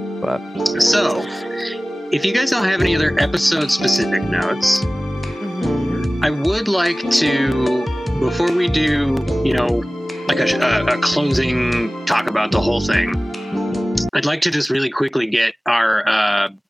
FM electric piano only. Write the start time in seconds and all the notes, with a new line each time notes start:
Already playing: G3 A#3 D4 F4 A4
0.55 G3 A#3 D4 F4
0.60 A4
0.75 G3 A#3 D4 F4
0.80 A4
0.87 A#4
2.78 G3 C4 D4 F4
2.83 A4
3.79 G3 C4 D4 F4
3.84 G4
3.99 G3 C4 D4 F4
4.04 G4
5.61 A#3 C4 D4 F4
5.66 A4
7.03 A#3 C4 D4 F4
7.08 A4
7.24 A#3 C4 D4 F4
7.28 A#4
9.26 E3 C4 D4 E4
9.31 F3 A4
10.27 F3 C4 D4 E4
10.32 C5
10.48 F3 C4 D4 E4
10.53 G4
12.51 G3 A#3 D4 F4
12.56 A4
13.52 G3 A#3 D4 F4
13.57 A4
13.72 G3 A#3 D4 F4
13.77 A4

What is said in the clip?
but So, if you guys don't have any other episode specific notes, Mm-hmm. I would like to, before we do, you know, like a, a, a closing talk about the whole thing, I'd like to just really quickly get our uh,